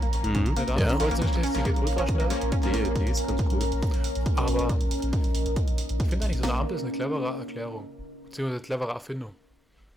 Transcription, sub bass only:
0.02 0.12 A#1 medium
0.13 0.24 A#1 loud
0.24 0.35 A#1 medium
0.46 0.56 A#1 medium
0.68 0.78 A#1 medium
1.00 1.11 A#1 loud
1.11 1.21 A#1 medium
1.33 1.43 A#1 medium
1.55 1.65 A#1 medium
1.76 1.86 A#1 medium
1.87 1.98 A#1 loud
1.98 2.08 A#1 medium
2.20 2.30 A#1 medium
2.42 2.52 A#1 medium
2.74 2.85 A#1 loud
2.85 2.95 A#1 medium
3.07 3.17 A#1 medium
3.29 3.39 A#1 medium
3.50 3.60 A#1 medium
3.61 3.71 A#1 loud
3.72 3.82 A#1 medium
3.94 4.04 A#1 medium
4.16 4.26 A#1 medium
4.48 4.58 A#1 loud
4.59 4.69 A#1 medium
4.81 4.91 A#1 medium
5.02 5.13 A#1 medium
5.24 5.34 A#1 medium
5.35 5.45 A#1 loud
5.46 5.56 A#1 medium
5.68 5.78 A#1 medium
5.89 6.00 A#1 medium
6.22 6.32 A#1 loud
6.33 6.43 A#1 medium
6.43 6.64 A#1 loud

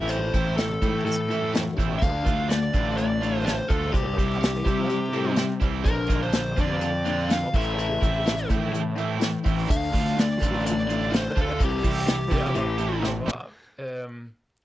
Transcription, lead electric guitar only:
0.00 0.11 E5 medium
0.09 0.57 C5 medium
0.57 1.02 A4 medium
1.05 1.50 A4 medium
1.99 2.50 F5 loud
2.49 2.96 D5 medium
2.97 3.45 D5 loud
3.46 3.71 C5 medium
3.68 3.93 A4 medium
3.94 5.34 G4 medium
5.85 6.19 A#4 medium
6.23 6.59 C5 medium
6.61 7.34 D5 medium
7.31 7.55 F5 medium
7.57 8.47 E5 medium
9.71 10.19 F5 loud
10.19 10.66 D5 medium
10.67 11.15 D5 medium
11.16 11.39 C5 medium
11.41 11.63 A4 medium
11.64 13.01 G4 medium

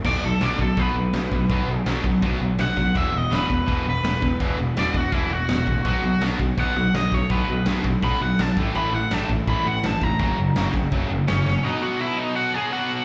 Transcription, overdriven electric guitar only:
0.07 0.23 D5 medium
0.25 0.42 A4 medium
0.43 0.60 D5 medium
0.61 0.80 A4 medium
0.80 1.84 B4 medium
2.61 2.95 F#5 medium
2.98 3.17 E5 medium
3.17 3.33 D#5 medium
3.35 3.86 B4 medium
3.90 4.58 B4 medium
4.79 4.96 D5 medium
4.97 5.15 F#4 loud
5.15 5.33 E4 medium
5.33 5.85 F#4 medium
5.88 6.22 F#4 loud
6.60 6.94 F#5 loud
6.96 7.14 D#5 loud
7.14 7.31 C#5 medium
7.31 7.66 B4 loud
8.04 8.21 B5 loud
8.23 8.41 F#5 medium
8.41 8.58 A5 loud
8.77 8.94 B5 loud
8.95 9.13 F#5 medium
9.13 9.30 A5 medium
9.49 9.66 B5 medium
9.67 9.84 F#5 loud
9.86 10.03 A5 loud
10.03 10.73 A#5 loud
11.29 11.46 C#4 medium
11.29 11.45 C#5 medium
11.46 11.64 C#4 medium
11.46 11.65 C#5 loud
11.64 11.82 D#4 medium
11.64 11.82 D#5 loud
11.82 12.00 F#4 medium
11.82 12.00 F#5 loud
12.00 12.18 E4 medium
12.00 12.18 E5 loud
12.18 12.36 D#4 medium
12.18 12.37 D#5 loud
12.36 12.54 F#4 medium
12.36 12.54 F#5 loud
12.54 12.72 G#4 medium
12.54 12.72 G#5 loud
12.73 13.05 F#4 medium
12.73 13.05 F#5 loud

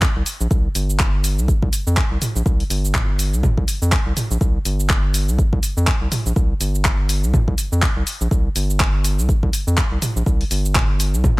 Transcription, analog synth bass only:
0.16 0.23 C2 loud
0.41 0.47 A#1 loud
0.51 0.68 C2 loud
0.75 1.40 G1 medium
1.38 1.53 C2 medium
1.62 1.69 C2 loud
1.87 2.02 F2 loud
2.11 2.18 C2 loud
2.36 2.42 A#1 loud
2.46 2.63 C2 loud
2.70 3.35 G1 medium
3.33 3.48 C2 medium
3.58 3.64 C2 loud
3.82 3.97 F2 loud
4.06 4.13 C2 loud
4.31 4.37 A#1 loud
4.41 4.58 C2 loud
4.65 5.30 G1 medium
5.28 5.43 C2 medium
5.53 5.59 C2 loud
5.77 5.92 F2 loud
6.01 6.08 C2 loud
6.26 6.33 A#1 loud
6.36 6.54 C2 loud
6.60 7.25 G1 medium
7.23 7.38 C2 medium
7.48 7.55 C2 loud
7.72 7.87 F2 medium
7.97 8.03 C2 loud
8.21 8.28 A#1 loud
8.31 8.49 C2 loud
8.56 9.20 G1 medium
9.18 9.33 C2 medium
9.43 9.50 C2 loud
9.67 9.82 F2 loud
9.92 9.98 C2 loud
10.16 10.23 A#1 loud
10.26 10.44 C2 loud
10.51 11.15 G1 medium
11.14 11.29 C2 medium

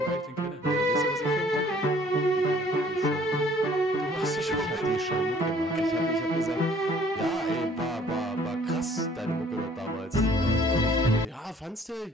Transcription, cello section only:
0.65 1.21 B4 medium
1.25 1.70 A4 medium
1.70 1.85 G4 medium
1.85 3.04 F#4 medium
3.04 3.63 A4 medium
3.63 4.07 F#4 medium
4.08 4.22 G4 soft
4.23 4.82 A4 soft
4.81 5.40 F#4 medium
5.40 6.59 E4 medium
6.59 7.19 G4 soft
7.18 7.78 E4 soft
7.78 9.82 B3 soft
10.17 10.25 A2 soft
10.47 10.55 A2 soft
10.76 10.84 A2 soft
11.05 11.13 A2 soft

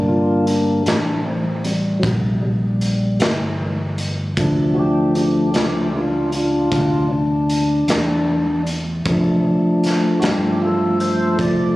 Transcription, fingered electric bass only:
0.00 0.83 G1 medium
0.86 2.00 A1 medium
2.03 3.17 A#1 medium
3.20 4.34 G1 medium
4.37 5.51 D2 medium
5.54 6.68 C#2 medium
6.72 7.85 D2 medium
7.88 9.01 E2 medium
9.05 10.19 F2 medium
10.22 11.35 G2 medium
11.39 11.76 F2 medium

